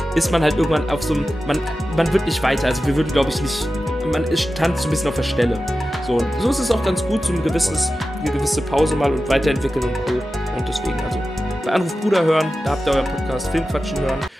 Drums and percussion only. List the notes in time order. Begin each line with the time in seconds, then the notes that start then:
0.12 closed hi-hat
0.24 kick, closed hi-hat
0.38 closed hi-hat
0.50 closed hi-hat
0.64 closed hi-hat, low woodblock
0.76 kick, closed hi-hat
0.89 closed hi-hat
1.02 closed hi-hat
1.15 closed hi-hat
1.28 kick, closed hi-hat
1.41 closed hi-hat
1.54 closed hi-hat
1.67 closed hi-hat, low woodblock
1.80 kick, closed hi-hat
1.93 closed hi-hat
2.06 closed hi-hat
2.19 closed hi-hat
2.32 kick, closed hi-hat
2.45 closed hi-hat
2.58 closed hi-hat
2.71 closed hi-hat, low woodblock
2.83 kick, closed hi-hat
2.96 closed hi-hat
3.09 closed hi-hat
3.23 closed hi-hat
3.35 kick, closed hi-hat
3.48 closed hi-hat
3.61 closed hi-hat
3.74 closed hi-hat
3.87 kick, closed hi-hat
4.00 closed hi-hat
4.13 closed hi-hat
4.26 closed hi-hat
4.38 kick, closed hi-hat
4.52 closed hi-hat
4.65 closed hi-hat
4.78 closed hi-hat, low woodblock
4.90 kick, closed hi-hat
5.03 closed hi-hat
5.16 closed hi-hat
5.29 closed hi-hat
5.42 kick, closed hi-hat
5.55 closed hi-hat
5.68 closed hi-hat
5.80 closed hi-hat, low woodblock
5.94 kick, clap, closed hi-hat
6.07 closed hi-hat
6.19 closed hi-hat
6.32 closed hi-hat
6.45 kick, closed hi-hat
6.58 closed hi-hat
6.71 closed hi-hat
6.84 closed hi-hat, low woodblock
6.97 kick, closed hi-hat
7.10 closed hi-hat
7.23 closed hi-hat
7.36 closed hi-hat
7.49 kick, closed hi-hat
7.62 closed hi-hat
7.75 closed hi-hat
7.87 closed hi-hat
8.01 kick, clap, closed hi-hat
8.13 closed hi-hat
8.26 closed hi-hat
8.39 closed hi-hat
8.52 kick, closed hi-hat
8.66 closed hi-hat
8.78 closed hi-hat
8.91 closed hi-hat, low woodblock
9.04 kick, closed hi-hat
9.17 closed hi-hat
9.30 closed hi-hat
9.43 closed hi-hat
9.56 kick, closed hi-hat
9.69 closed hi-hat
9.82 closed hi-hat
9.95 closed hi-hat, low woodblock
10.08 kick, clap, closed hi-hat
10.21 closed hi-hat
10.34 closed hi-hat
10.46 closed hi-hat
10.59 kick, closed hi-hat
10.72 closed hi-hat
10.85 closed hi-hat
10.99 closed hi-hat, low woodblock
11.11 kick, closed hi-hat
11.25 closed hi-hat
11.38 closed hi-hat
11.51 closed hi-hat
11.64 closed hi-hat
11.77 closed hi-hat
11.89 closed hi-hat
12.02 closed hi-hat
12.15 clap, closed hi-hat
12.28 closed hi-hat
12.41 closed hi-hat
12.54 closed hi-hat
12.66 kick, closed hi-hat, crash
12.79 closed hi-hat
12.93 closed hi-hat
13.06 closed hi-hat, low woodblock
13.18 kick, closed hi-hat
13.32 closed hi-hat
13.44 closed hi-hat
13.57 closed hi-hat
13.70 kick, closed hi-hat
13.83 closed hi-hat
13.96 closed hi-hat
14.09 closed hi-hat, low woodblock
14.21 kick, clap, closed hi-hat